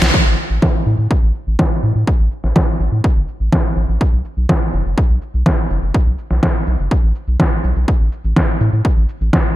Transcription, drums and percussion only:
0.02 snare medium
0.02 closed hi-hat medium
0.02 cabasa soft
0.14 kick loud
0.14 crash medium
0.14 cabasa soft
0.26 cabasa soft
0.38 cabasa medium
0.62 kick loud
0.62 snare loud
0.86 cabasa medium
0.99 cabasa soft
1.11 kick loud
1.35 cabasa medium
1.47 cabasa soft
1.59 kick loud
1.59 snare loud
1.83 cabasa medium
1.95 cabasa soft
2.07 kick loud
2.32 cabasa medium
2.44 snare soft
2.44 cabasa soft
2.56 kick loud
2.56 snare loud
2.80 cabasa medium
2.92 cabasa soft
3.04 kick loud
3.28 cabasa medium
3.40 cabasa soft
3.53 kick loud
3.53 snare loud
3.77 cabasa medium
3.89 cabasa soft
4.01 kick loud
4.25 cabasa medium
4.37 cabasa soft
4.49 kick loud
4.49 snare loud
4.73 cabasa medium
4.86 cabasa soft
4.98 kick loud
5.22 cabasa medium
5.34 cabasa soft
5.46 kick loud
5.46 snare loud
5.70 cabasa medium
5.82 cabasa soft
5.94 kick loud
6.18 cabasa medium
6.31 snare soft
6.31 cabasa soft
6.43 kick loud
6.43 snare loud
6.67 cabasa medium
6.79 cabasa soft
6.91 kick loud
7.15 cabasa medium
7.27 cabasa soft
7.40 kick loud
7.40 snare loud
7.64 cabasa medium
7.76 cabasa soft
7.88 kick loud
8.12 cabasa medium
8.24 cabasa soft
8.36 kick loud
8.36 snare loud
8.61 cabasa medium
8.73 cabasa soft
8.85 kick loud
8.97 cabasa soft
9.09 cabasa medium
9.21 cabasa soft
9.33 kick loud
9.33 snare loud
9.45 cabasa soft

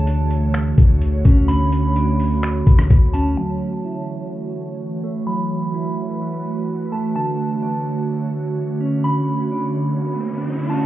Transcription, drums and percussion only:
0.07 closed hi-hat medium
0.31 closed hi-hat medium
0.54 finger snap loud
0.54 closed hi-hat medium
0.78 kick loud
0.78 closed hi-hat medium
1.02 closed hi-hat medium
1.25 kick medium
1.25 closed hi-hat medium
1.49 closed hi-hat medium
1.72 closed hi-hat medium
1.96 closed hi-hat medium
2.20 open hi-hat medium
2.43 finger snap loud
2.43 closed hi-hat medium
2.67 kick loud
2.67 closed hi-hat medium
2.79 cross-stick medium
2.90 kick loud
2.90 closed hi-hat medium
3.14 closed hi-hat medium

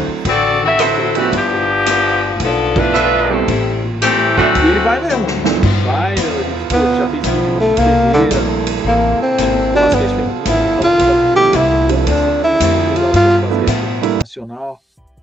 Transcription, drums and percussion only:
0.25 kick soft
0.25 ride medium
0.79 hi-hat pedal medium
0.79 ride medium
1.15 ride soft
1.32 kick soft
1.32 ride medium
1.86 hi-hat pedal medium
1.86 ride medium
2.40 kick soft
2.40 ride medium
2.76 kick medium
2.76 crash medium
2.94 hi-hat pedal medium
3.48 kick soft
3.48 ride medium
4.02 hi-hat pedal medium
4.02 ride medium
4.38 kick medium
4.55 kick soft
4.55 ride medium
5.09 hi-hat pedal soft
5.27 snare medium
5.45 snare medium
5.63 kick medium
5.63 crash medium
6.16 kick soft
6.16 hi-hat pedal medium
6.16 ride medium
6.70 kick soft
6.70 ride medium
7.24 kick soft
7.24 hi-hat pedal medium
7.24 ride medium
7.77 kick soft
7.77 ride medium
8.31 kick soft
8.31 hi-hat pedal medium
8.31 ride medium
8.67 ride medium
8.85 kick soft
9.38 kick soft
9.38 hi-hat pedal medium
9.38 ride medium
9.92 kick soft
9.92 ride medium
10.45 kick soft
10.45 hi-hat pedal medium
10.45 ride medium
10.82 ride soft
10.99 kick soft
10.99 ride medium
11.53 kick soft
11.53 hi-hat pedal soft
11.53 ride medium
11.89 ride medium
12.07 kick soft
12.07 ride medium
12.60 kick soft
12.60 hi-hat pedal medium
12.60 ride medium
12.96 ride soft
13.14 kick soft
13.14 ride medium
13.67 kick soft
13.67 hi-hat pedal medium
13.67 ride medium
14.03 ride soft

